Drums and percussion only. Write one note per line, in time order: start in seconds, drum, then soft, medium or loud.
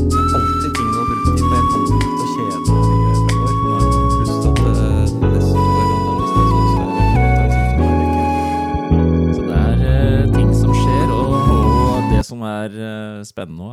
0.11 shaker medium
0.28 shaker soft
0.60 shaker soft
0.75 finger snap medium
0.75 shaker medium
0.93 shaker soft
1.25 shaker soft
1.37 shaker medium
1.55 shaker soft
1.70 shaker soft
1.86 shaker soft
2.01 finger snap medium
2.01 shaker medium
2.19 shaker soft
2.51 shaker soft
2.65 shaker medium
2.83 shaker soft
3.14 shaker soft
3.29 finger snap medium
3.29 shaker medium
3.47 shaker soft
3.80 shaker soft
3.92 shaker medium
4.10 shaker soft
4.25 shaker soft
4.41 shaker medium
4.56 finger snap soft
4.56 shaker medium
4.74 shaker soft
5.07 shaker soft